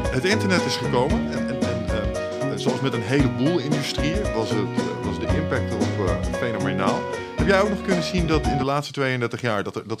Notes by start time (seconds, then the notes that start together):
Already playing: F#2
0.04 G#3 B3 D#4 G#4 B4 C#5, kick, shaker
0.20 G#3 B3 D#4 G#4
0.31 G#2 F#4 B4, shaker
0.47 G#3 B3 D#4 G#4
0.57 G#2 D#3 G#3 B3 D#4 G#4 B4, snare, shaker
0.83 C#2 G#3 B3 D#4 G#4 A#4, shaker
1.10 D#2 D#3 F#3 A#3 D#4 F#4 D#5, kick, shaker
1.26 A#3 D#4 F#4
1.36 D#2 F#3 A#3 D#4 F#4 C#5, shaker
1.52 A#3 D#4 F#4 C#5
1.62 F#2 D#3 F#3 A#3 D#4 F#4 D#5, snare, shaker
1.88 F#2 F#3 A#3 D#4 F#4 C#5, kick, shaker
2.03 A#3 D#4 F#4 D#5, kick
2.14 F#3 A#3 D#4 F#4 A#4 D#5, shaker
2.31 A#3 D#4 F#4, snare
2.40 C#3 F#4 D#5, shaker
2.57 A#3 D#4 F#4, shaker
2.67 D#3 F#3 A#3 D#4 F#4 B4, snare, shaker
2.93 F#3 A#3 D#4 F#4 A#4, shaker
3.09 shaker
3.19 B2 F#3 C#4 D#4 F#4 D#5, kick, shaker
3.35 C#4 D#4 F#4
3.46 F#3 C#4 D#4 F#4 C#5, shaker
3.61 C#4 D#4 F#4 C#5
3.72 B2 F#3 C#4 D#4 F#4 D#5, snare, shaker
3.98 A#2 F#3 C#4 D#4 F#4 C#5, kick, shaker
4.14 C#4 D#4 F#4 D#5, kick, shaker
4.24 F#3 C#4 D#4 F#4 B4 D#5, kick, shaker
4.40 C#4 D#4 F#4, snare
4.50 B2 F#4 A#4, shaker
4.66 C#4 D#4 F#4
4.77 B2 F#3 C#4 D#4 F#4 B4, snare, shaker
5.02 E2 F#3 C#4 D#4 B4, shaker
5.07 F#4
5.24 D#5
5.29 F#2 C#3 F#3 B3 C#4 F#4 C#5, kick, shaker
5.56 F#2 F#3 B3 C#4 F#4, shaker
5.70 B3 C#4 F#4 C#5, shaker
5.75 F#3
5.81 F#2 G#2 C#3 F#3 B3 C#4 D#5, snare, shaker
5.85 F#4
6.07 F#2 F#3 B3 C#4 F#4 D#5, kick, shaker
6.23 C#4 F#4 D#5, kick, shaker
6.27 F#3 B3
6.33 F#3 B3 B4 C#5, shaker
6.38 C#4 F#4
6.51 F#3 B3 C#4 F#4
6.60 C#3 F#4, shaker
6.78 F#3 B3 C#4 F#4
6.87 F#2 C#3 F#3 B3 C#4 F#4 B4, snare, shaker
7.12 F#3 A#4 B4, shaker
7.17 B3 C#4 F#4
7.38 D#2 D#3 F#3 D#5, kick, shaker
7.42 A#3 D#4 F#4
7.56 A#3 D#4 F#4
7.65 F#3 A#3 D#4 F#4 C#5, shaker
7.80 D#4 F#4 C#5
7.85 A#3
7.91 D#3 F#3 A#3 D#4 F#4 D#5, snare, shaker
8.18 C#2 F#3 A#3 D#4 F#4, kick, shaker
8.33 A#3 D#4 F#4 D#5, kick
8.44 D#2 F#3 A#3 D#4 F#4 G#4 F#5, kick, shaker
8.60 E2 F#4